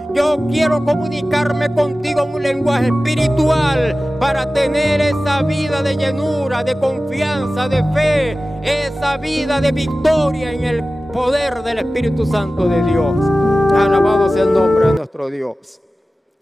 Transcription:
Already playing: grand piano D#2 F#3 F#4 F5
0.09 grand piano F#4
0.19 grand piano C#4
0.38 grand piano A#2
0.56 grand piano A#2
0.65 grand piano C#6
0.93 grand piano F#3 F5
1.22 grand piano F#4
1.31 grand piano A#2
1.50 grand piano F5
1.78 grand piano F#4
2.07 grand piano F5
2.34 grand piano F#4
2.42 grand piano C#4
2.60 grand piano A#2
2.80 grand piano A#2
2.90 grand piano C#6
3.18 grand piano C2 D#5
3.47 grand piano A#4
3.55 grand piano D#3
3.75 grand piano D#5
4.01 grand piano A#4
4.28 grand piano D#5
4.55 grand piano A#4
4.65 grand piano D4
4.84 grand piano G2
5.02 grand piano G2
5.12 grand piano D6
5.40 grand piano D#3 D#5
5.69 grand piano A#4
5.78 grand piano G2
5.98 grand piano D#5
6.26 grand piano A#4
6.55 grand piano D#5
6.84 grand piano A#4
6.96 grand piano D4
7.15 grand piano G2
7.34 grand piano G2
7.42 grand piano D6
7.72 grand piano G#1 F#5
8.04 grand piano A#4
8.14 grand piano D#3
8.35 grand piano F#5
8.67 grand piano A#4
8.97 grand piano F#5
9.25 grand piano A#4
9.37 grand piano C4
9.57 grand piano D#2
9.78 grand piano D#2
9.88 grand piano C6
10.16 grand piano D#3 F#5
10.49 grand piano A#4
10.59 grand piano D#2
10.79 grand piano F#5
11.09 grand piano A#4
11.40 grand piano F#5
11.70 grand piano A#4
11.80 grand piano C4
12.01 grand piano D#2
12.20 grand piano D#2
12.31 grand piano C6
12.57 grand piano A#1, alto flute F4
12.88 grand piano F2
13.15 grand piano D3, alto flute G4
13.43 grand piano A3
13.71 grand piano D4
14.00 grand piano F4
14.28 grand piano D4, alto flute A4
14.57 grand piano A3
14.84 grand piano D2

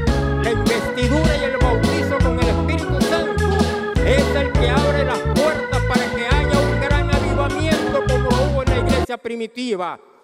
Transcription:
0.07 fingered electric bass C#2, upright piano C#3 C#4 E4 G#4 C#5, tonewheel organ G#4, kick, snare, closed hi-hat, tambourine
0.44 closed hi-hat
0.54 fingered electric bass G#1
0.65 clean electric guitar E4 G#4 C#5, tonewheel organ B4, snare, closed hi-hat, tambourine
0.84 muted fingered electric bass stroke
1.02 fingered electric bass C#2, closed hi-hat
1.14 snare
1.24 kick, snare, closed hi-hat, tambourine
1.60 fingered electric bass C#2, upright piano C#4 E4 G#4 C#5, kick, closed hi-hat
1.72 fingered electric bass A1
1.82 fingered electric bass F#2, clean electric guitar E4 G#4 C#5, snare, closed hi-hat, tambourine
2.20 fingered electric bass F2, tonewheel organ E4, kick, closed hi-hat
2.41 fingered electric bass E2, upright piano E3 C#4 E4 G#4 B4, kick, snare, closed hi-hat, tambourine
2.78 tonewheel organ F#4, closed hi-hat
2.89 fingered electric bass B1
3.00 clean electric guitar E4 G#4 C#5, snare, closed hi-hat, tambourine
3.04 tonewheel organ G#4
3.18 muted fingered electric bass stroke
3.37 fingered electric bass E2, tonewheel organ G#4, closed hi-hat
3.49 snare
3.59 snare, closed hi-hat, tambourine
3.96 fingered electric bass E2, upright piano C#4 E4 G#4 B4, tonewheel organ B4, kick, closed hi-hat
4.07 fingered electric bass C#2
4.17 fingered electric bass D#2, clean electric guitar E4 G#4 C#5, snare, closed hi-hat, tambourine
4.55 fingered electric bass D2, upright piano D3 D4 E4 A4 D5, tonewheel organ G#4, kick, closed hi-hat
4.61 upright piano F#4
4.77 tonewheel organ A4, snare, closed hi-hat, tambourine
5.14 closed hi-hat
5.25 fingered electric bass D2
5.35 clean electric guitar F#4 A4 D5, tonewheel organ B4, snare, closed hi-hat, tambourine
5.54 muted fingered electric bass stroke
5.72 fingered electric bass A1, closed hi-hat
5.94 snare, closed hi-hat, tambourine
6.13 muted fingered electric bass stroke
6.31 fingered electric bass D2, upright piano D4 F#4 A4 B4, kick, closed hi-hat
6.52 fingered electric bass A#1, clean electric guitar F#4 A4 D5, snare, closed hi-hat, tambourine
6.90 fingered electric bass A1, tonewheel organ F4, kick, closed hi-hat
7.13 fingered electric bass G#1, upright piano G#2 D#4 F#4 G#4 C5, kick, snare, closed hi-hat, tambourine
7.50 tonewheel organ F#4, closed hi-hat
7.59 fingered electric bass F#1
7.71 clean electric guitar D#4 F#4 C5, tonewheel organ G#4, snare, closed hi-hat, tambourine
7.89 muted fingered electric bass stroke
8.07 fingered electric bass C2, tonewheel organ G#4, closed hi-hat
8.29 fingered electric bass C2, tonewheel organ F#4, snare, closed hi-hat, tambourine
8.67 fingered electric bass G#1, upright piano F#3 D#4 G#4 C5, tonewheel organ F4, kick, closed hi-hat
8.88 fingered electric bass D#2, clean electric guitar D#4 F#4 C5, snare, closed hi-hat, tambourine

